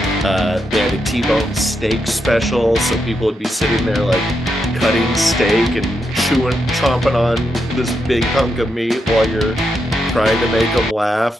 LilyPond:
<<
  \new Staff \with { instrumentName = "Distorted electric guitar" } { \clef bass \time 4/4 \key e \major \tempo 4 = 88 <g, d>16 <cis, gis,>16 <cis, gis,>8 <e, b,>16 <cis, gis,>16 <cis, gis,>16 <g, d>16 <cis, gis,>16 <cis, gis,>8 <cis, gis,>8 <cis, gis,>16 <cis, gis,>8 | <e, b,>16 <e, b,>8 r8 <fis, cis>16 <e, b,>16 <e, b,>16 <a, e>16 <e, b,>16 <fis, cis>16 <e, b,>16 <e, b, e>8 <a, e>16 <e, b,>16 | <a, e>16 <e, b,>16 <e, b,>8 <fis, cis>16 <e, b,>16 <e, b,>16 <a, e>16 <e, b,>16 <e, b,>8 <e, b,>8 <e, b,>16 <e, b,>8 | <e, b,>16 <e, b,>8 r8 <fis, cis>16 <e, b,>16 <e, b,>16 <a, e>16 <e, b,>16 <fis, cis>16 <e, b,>16 <e, b, e>8 <a, e>16 <e, b,>16 | }
  \new Staff \with { instrumentName = "Distorted electric guitar" } { \clef bass \time 4/4 \key e \major <g, d>16 <cis, gis,>16 <cis, gis,>8 <e, b,>16 <cis, gis,>16 <cis, gis,>16 <g, d>16 <cis, gis,>16 <cis, gis,>8 <cis, gis,>8 <cis, gis,>16 <cis, gis,>8 | <e, b,>16 <e, b,>8 r8 <fis, cis>16 <e, b,>16 <e, b,>16 <a, e>16 <e, b,>16 <fis, cis>16 <e, b,>16 <e, b, e>8 <a, e>16 <e, b,>16 | <a, e>16 <e, b,>16 <e, b,>8 <fis, cis>16 <e, b,>16 <e, b,>16 <a, e>16 <e, b,>16 <e, b,>8 <e, b,>8 <e, b,>16 <e, b,>8 | <e, b,>16 <e, b,>8 r8 <fis, cis>16 <e, b,>16 <e, b,>16 <a, e>16 <e, b,>16 <fis, cis>16 <e, b,>16 <e, b, e>8 <a, e>16 <e, b,>16 | }
  \new Staff \with { instrumentName = "Overdriven electric guitar" } { \clef bass \time 4/4 \key e \major <g, d>16 <cis, gis,>16 <cis, gis,>8 <e, b,>16 <cis, gis,>16 <cis, gis,>16 <g, d>16 <cis, gis,>16 <cis, gis,>8 <cis, gis,>8 <cis, gis,>16 <cis, gis,>8 | <e, b,>16 <e, b,>8 r8 <fis, cis>16 <e, b,>16 <e, b,>16 <a, e>16 <e, b,>16 <fis, cis>16 <e, b,>16 <e, b, e>8 <a, e>16 <e, b,>16 | <a, e>16 <e, b,>16 <e, b,>8 <fis, cis>16 <e, b,>16 <e, b,>16 <a, e>16 <e, b,>16 <e, b,>8 <e, b,>8 <e, b,>16 <e, b,>8 | <e, b,>16 <e, b,>8 r8 <fis, cis>16 <e, b,>16 <e, b,>16 <a, e>16 <e, b,>16 <fis, cis>16 <e, b,>16 <e, b, e>8 <a, e>16 <e, b,>16 | }
  \new Staff \with { instrumentName = "Picked electric bass" } { \clef bass \time 4/4 \key e \major g,,16 cis,,16 cis,,8 e,,16 cis,,16 cis,,16 g,,16 cis,,16 cis,,8 cis,,8 cis,,16 cis,,8 | e,,16 e,,8 r8 fis,,16 e,,16 e,,16 a,,16 e,,16 fis,,16 e,,16 e,,8 a,,16 e,,16 | a,,16 e,,16 e,,8 fis,,16 e,,16 e,,16 a,,16 e,,16 e,,8 e,,8 e,,16 e,,8 | e,,16 e,,8 r8 fis,,16 e,,16 e,,16 a,,16 e,,16 fis,,16 e,,16 e,,8 a,,16 e,,16 | }
  \new DrumStaff \with { instrumentName = "Drums" } \drummode { \time 4/4 <cymc bd>16 bd16 bd16 sn16 <cymc sn>16 bd16 bd16 bd16 <cymc bd>16 bd8 bd16 <cymc sn>16 bd16 bd8 | <cymc bd>16 bd8. <cymc sn>16 <bd sn>16 bd16 bd16 <cymc bd>16 bd16 bd16 bd16 <cymc sn>8 bd16 bd16 | <cymc bd>16 bd16 bd16 sn16 <cymc sn>16 bd16 bd16 bd16 <cymc bd>16 bd8 bd16 <cymc sn>8 sn16 tomfh16 | <cymc bd>16 bd8. <cymc sn>16 bd16 bd16 bd16 <cymc bd>16 bd16 bd16 bd16 <cymc sn>8 bd16 bd16 | }
>>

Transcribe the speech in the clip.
Uh, they had a T-bone steak special, so people would be sitting there like cutting steak and chewing, chomping on this big hunk of meat while you're trying to make them laugh.